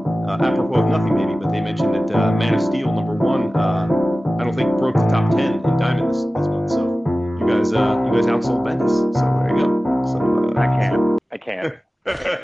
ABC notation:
X:1
M:4/4
L:1/8
Q:"Swing" 1/4=171
K:Dm
V:1 name="Upright piano"
A,,,2 [F,G,CDE] z [A,,,A,,]2 [F,G,CDE] z | A,,,2 [F,G,CDE] z [A,,,A,,]2 [F,G,CDE] z | A,,,2 [F,G,CDE] z A,,,2 [F,G,CDE] z | A,,,2 [F,G,CDE] z [A,,,A,,]2 [F,G,CDE] z |
[C,,E,]2 [B,CE] z G,,,2 [B,CE] z | [K:Cm] F,,2 [G,B,EF] z [C,,C,]2 [G,B,EF] z | [C,,C,]2 [G,B,EF] z C,,2 [G,B,EF] z | [C,,C,]2 [G,B,EF] z C,,2 [G,B,EF] z |]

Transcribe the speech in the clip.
uh, apropos of nothing maybe, but they mentioned that uh, Man of Steel number one, uh, I don't think broke the top ten in Diamond this this month. So you guys, uh, you guys outsold Bendis. So there you go. So uh, I can't. I can't.